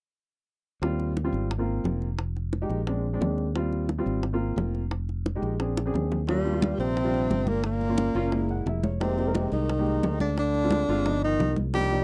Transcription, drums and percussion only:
0.83 high bongo
1.00 high bongo
1.17 high bongo
1.34 high bongo
1.51 high bongo
1.85 high bongo, low bongo
2.02 high bongo
2.19 high bongo
2.37 high bongo
2.53 high bongo
2.70 high bongo
2.87 high bongo
3.22 high bongo, low bongo
3.38 high bongo
3.56 high bongo
3.73 high bongo
3.89 high bongo
4.07 high bongo
4.23 high bongo
4.58 high bongo, low bongo
4.75 high bongo
4.91 high bongo
5.09 high bongo
5.26 high bongo
5.43 high bongo
5.60 high bongo
5.77 high bongo
5.95 low bongo
6.12 low bongo
6.28 high bongo, high conga
6.46 high bongo, high conga
6.62 high bongo, high conga
6.80 high bongo, high conga
6.97 high bongo, high conga
7.14 high conga
7.31 high bongo, low bongo, high conga
7.47 high bongo, high conga
7.64 high bongo, high conga
7.81 high bongo, high conga
7.98 high bongo, high conga
8.15 high bongo, high conga
8.32 high bongo, high conga
8.49 high conga
8.67 high bongo, low bongo, high conga
8.83 high bongo, high conga
9.01 high bongo, high conga
9.18 high bongo, high conga
9.35 high bongo, high conga
9.52 high bongo, high conga
9.70 high bongo, high conga
9.87 high conga
10.03 high bongo, low bongo, high conga
10.20 high bongo, high conga
10.37 high bongo, high conga
10.54 high bongo, high conga
10.71 high bongo, high conga
10.88 high bongo, high conga
11.05 high bongo, high conga
11.22 high conga
11.40 high bongo, low bongo, high conga
11.56 high bongo, high conga
11.74 high bongo, high conga
11.91 high bongo, high conga

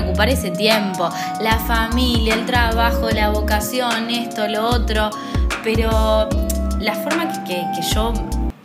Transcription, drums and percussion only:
0.15 closed hi-hat
0.31 closed hi-hat
0.55 closed hi-hat
0.71 clap, closed hi-hat
0.94 closed hi-hat
1.11 closed hi-hat
1.35 closed hi-hat
1.51 kick, closed hi-hat
1.75 closed hi-hat
1.92 closed hi-hat
2.14 kick
2.31 clap, closed hi-hat
2.55 kick, closed hi-hat
2.72 closed hi-hat
3.11 kick, closed hi-hat
3.35 closed hi-hat
3.51 closed hi-hat
3.74 closed hi-hat
3.91 clap, closed hi-hat
4.14 closed hi-hat
4.31 closed hi-hat
4.55 closed hi-hat
4.71 kick, closed hi-hat
4.95 closed hi-hat
5.12 closed hi-hat
5.35 kick
5.51 clap, closed hi-hat
5.75 kick, closed hi-hat
5.91 kick, open hi-hat
6.31 kick, closed hi-hat
6.55 closed hi-hat
6.71 closed hi-hat
6.94 closed hi-hat
7.11 clap, closed hi-hat
7.34 closed hi-hat
7.51 closed hi-hat
7.75 closed hi-hat
7.91 kick, closed hi-hat
8.15 closed hi-hat
8.32 closed hi-hat

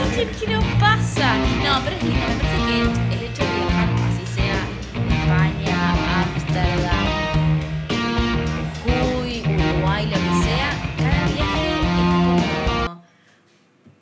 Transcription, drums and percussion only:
0.04 snare, ride, tambourine
0.33 ride, tambourine
0.61 kick, ride
0.89 ride
1.16 snare, ride, tambourine
1.44 kick, ride, tambourine
1.73 ride, tambourine
2.00 ride, tambourine
2.15 kick
2.28 snare, ride, tambourine
2.43 kick
2.56 ride, tambourine
2.84 kick, ride, tambourine
3.12 ride, tambourine
3.41 snare, ride, tambourine
3.69 kick, ride, tambourine
3.97 ride, tambourine
4.26 ride, tambourine
4.39 kick
4.53 snare, ride, tambourine
4.82 ride, tambourine
5.10 kick, ride
5.39 ride
5.66 snare, ride, tambourine
5.94 kick, ride, tambourine
6.22 ride, tambourine
6.49 ride, tambourine
6.64 kick
6.77 snare, ride, tambourine
6.92 kick
7.05 ride, tambourine
7.34 kick, ride
7.61 ride
7.90 snare, ride, tambourine
8.18 kick, ride, tambourine
8.46 ride, tambourine
8.75 ride, tambourine
8.88 kick
9.02 snare, ride, tambourine
9.30 ride, tambourine
9.58 kick, ride
9.87 ride
10.15 snare, ride, tambourine
10.43 kick, ride, tambourine
10.71 ride, tambourine
10.98 ride, tambourine
11.12 kick
11.26 snare, ride, tambourine
11.41 kick
11.55 ride, tambourine
11.82 kick, ride, tambourine
12.11 ride
12.38 snare, ride, tambourine
12.66 kick, ride, tambourine

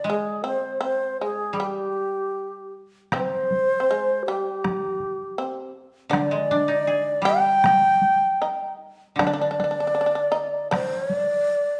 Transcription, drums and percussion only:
3.12 taiko rim, taiko high
3.51 taiko high
4.65 taiko rim, taiko high
5.00 taiko high
6.13 taiko rim, taiko high
6.52 taiko high
7.64 taiko rim, taiko high
8.02 taiko high
9.19 taiko rim, taiko high
9.59 taiko high
10.72 taiko rim, taiko high
11.10 taiko high

